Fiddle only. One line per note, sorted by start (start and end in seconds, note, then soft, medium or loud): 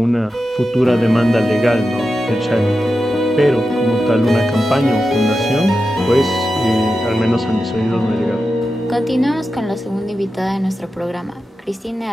0.31 0.83 B4 medium
0.87 2.00 D#5 medium
1.99 2.29 C#5 medium
2.28 3.69 B4 medium
3.69 4.22 B4 medium
4.26 4.52 D#5 medium
4.53 4.80 E5 medium
4.82 5.12 F#5 medium
5.11 5.70 G#5 medium
5.69 5.99 A#5 medium
5.97 7.18 B5 medium